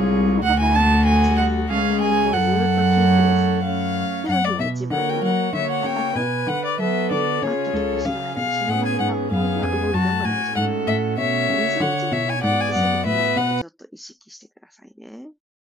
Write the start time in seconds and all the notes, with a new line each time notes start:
Already playing: C2 G#3 F4 G#4 C#5
0.43 D2 F#4 F#5
0.60 G#5
0.75 A5
1.06 F#4 A4 G#5
1.37 F#5
1.69 C#2 G#3 C#4 G#4 C#5 F5
2.01 G#5
2.33 F#2 A4 F#5
2.98 A3 C#4 C#5
3.63 A3 C#4 C#5 F5
4.28 F#2 F#5
4.45 D5
4.59 B2 E5
4.91 D3 A#3 F#4 A#4 C#5 F#5
5.09 G5
5.22 F#3 F#5
5.53 D3 A#3 F#4 C#5 E5
5.71 F#5
5.84 C#3 G5
6.15 B2 B4 G#5
6.47 D3 F#5
6.65 D5
6.79 F#3 B3 F#4 A4 B4 E5
7.11 D3 D5
7.42 C#3 C#4 F4 G#4 C#5
7.74 C#2 A4
8.05 C#3 G#4 F5
8.37 B2 F5
8.68 A2 B3 C#4 G#4 F#5
8.86 G#5
9.00 G#2 F#5
9.31 F#2 B3 C#4 G#4 F5
9.62 F2 G#5
9.93 F#2 F#4 A5
10.25 A2 G#5
10.56 G#2 A3 C#4 F#4 A4 F#5
10.87 A2 E5
11.18 B2 A3 C#4 F#4 C#5 E5
11.50 C#3
11.81 D3 F#5
12.12 B2 E5
12.29 G#5
12.43 G#2 B3 F#4 D5 F#5
12.61 G#5
12.74 F#2 F#5
13.05 A2 B3 F#4 B4 E5
13.37 B2 F#5